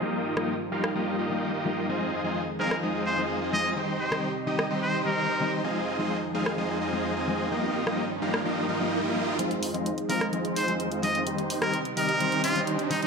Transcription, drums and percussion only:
0.37 cross-stick medium
0.84 cross-stick medium
2.71 cross-stick medium
4.12 cross-stick medium
4.59 cross-stick medium
6.46 cross-stick medium
7.87 cross-stick medium
8.34 cross-stick medium
9.39 closed hi-hat medium
9.51 closed hi-hat soft
9.63 open hi-hat loud
9.74 closed hi-hat soft
9.86 closed hi-hat medium
9.98 closed hi-hat soft
10.10 open hi-hat medium
10.21 cross-stick medium
10.21 closed hi-hat soft
10.33 closed hi-hat medium
10.45 closed hi-hat soft
10.56 open hi-hat loud
10.68 closed hi-hat soft
10.80 closed hi-hat medium
10.92 closed hi-hat soft
11.03 open hi-hat medium
11.15 closed hi-hat soft
11.27 closed hi-hat medium
11.38 closed hi-hat soft
11.50 open hi-hat loud
11.62 cross-stick medium
11.62 closed hi-hat soft
11.74 closed hi-hat medium
11.85 closed hi-hat soft
11.97 open hi-hat medium
12.09 closed hi-hat soft
12.20 closed hi-hat medium
12.32 closed hi-hat soft
12.44 open hi-hat loud
12.56 closed hi-hat soft
12.67 closed hi-hat medium
12.79 closed hi-hat soft
12.91 open hi-hat medium
13.02 closed hi-hat soft

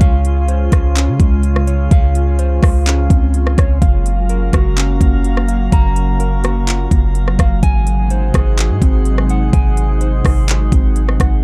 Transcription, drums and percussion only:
0.01 kick loud
0.01 closed hi-hat medium
0.25 closed hi-hat medium
0.48 closed hi-hat medium
0.72 kick medium
0.72 cross-stick loud
0.72 closed hi-hat medium
0.96 clap loud
0.96 closed hi-hat medium
1.20 kick loud
1.20 closed hi-hat medium
1.43 closed hi-hat medium
1.56 cross-stick loud
1.67 closed hi-hat medium
1.91 kick loud
1.91 closed hi-hat medium
2.15 closed hi-hat medium
2.39 closed hi-hat medium
2.63 kick medium
2.63 cross-stick loud
2.63 open hi-hat medium
2.87 clap loud
2.87 closed hi-hat medium
3.10 kick loud
3.10 closed hi-hat medium
3.34 closed hi-hat medium
3.47 cross-stick loud
3.58 kick medium
3.58 cross-stick loud
3.58 closed hi-hat medium
3.82 kick loud
3.82 closed hi-hat medium
4.06 closed hi-hat medium
4.29 closed hi-hat medium
4.53 kick medium
4.53 cross-stick loud
4.53 closed hi-hat medium
4.77 clap loud
4.77 closed hi-hat medium
5.01 kick loud
5.01 closed hi-hat medium
5.24 closed hi-hat medium
5.37 cross-stick loud
5.48 closed hi-hat medium
5.72 kick loud
5.72 closed hi-hat medium
5.96 closed hi-hat medium
6.20 closed hi-hat medium
6.44 cross-stick loud
6.44 closed hi-hat medium
6.68 clap loud
6.68 closed hi-hat medium
6.91 kick loud
6.91 closed hi-hat medium
7.15 closed hi-hat medium
7.28 cross-stick medium
7.39 kick medium
7.39 cross-stick loud
7.39 closed hi-hat medium
7.63 kick loud
7.63 closed hi-hat medium
7.87 closed hi-hat medium
8.10 closed hi-hat medium
8.34 kick medium
8.34 cross-stick loud
8.34 closed hi-hat medium
8.58 clap loud
8.58 closed hi-hat medium
8.82 kick loud
8.82 closed hi-hat medium
9.05 closed hi-hat medium
9.18 cross-stick loud
9.29 closed hi-hat medium
9.53 kick loud
9.53 closed hi-hat medium
9.77 closed hi-hat medium
10.01 closed hi-hat medium
10.25 kick medium
10.25 cross-stick loud
10.25 open hi-hat medium
10.49 clap loud
10.49 closed hi-hat medium
10.72 kick loud
10.72 closed hi-hat medium
10.96 closed hi-hat medium
11.09 cross-stick medium
11.20 kick medium
11.20 cross-stick loud
11.20 closed hi-hat medium

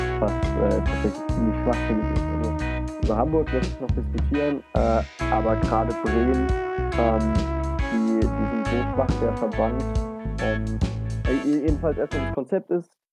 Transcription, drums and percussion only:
0.00 closed hi-hat medium
0.28 closed hi-hat soft
0.43 kick loud
0.43 cross-stick loud
0.43 closed hi-hat medium
0.71 closed hi-hat medium
0.86 kick medium
0.86 open hi-hat medium
1.15 closed hi-hat soft
1.29 kick loud
1.29 closed hi-hat medium
1.73 closed hi-hat medium
2.16 kick loud
2.16 cross-stick loud
2.16 closed hi-hat medium
2.44 closed hi-hat soft
2.59 closed hi-hat medium
2.88 closed hi-hat medium
3.03 kick loud
3.03 snare medium
3.62 snare medium
3.89 kick loud
3.89 mid tom medium
4.18 floor tom loud
4.76 kick loud
4.76 crash medium
5.19 closed hi-hat medium
5.63 kick loud
5.63 snare loud
5.63 closed hi-hat medium
5.90 closed hi-hat medium
6.06 closed hi-hat medium
6.34 closed hi-hat medium
6.49 kick loud
6.49 closed hi-hat medium
6.92 closed hi-hat medium
7.21 closed hi-hat medium
7.35 kick loud
7.35 snare loud
7.35 closed hi-hat loud
7.64 closed hi-hat medium
7.79 kick loud
7.79 open hi-hat medium
8.08 closed hi-hat medium
8.22 kick loud
8.22 closed hi-hat medium
8.65 closed hi-hat medium
9.09 kick loud
9.09 snare loud
9.09 closed hi-hat medium
9.37 closed hi-hat medium
9.52 closed hi-hat medium
9.80 closed hi-hat medium
9.95 kick loud
9.95 closed hi-hat medium
10.38 closed hi-hat medium
10.67 closed hi-hat soft
10.81 kick loud
10.81 snare loud
10.81 closed hi-hat loud
11.10 closed hi-hat medium
11.25 kick loud
11.25 open hi-hat medium
11.53 closed hi-hat soft
11.68 kick loud
11.68 closed hi-hat medium
12.12 closed hi-hat medium

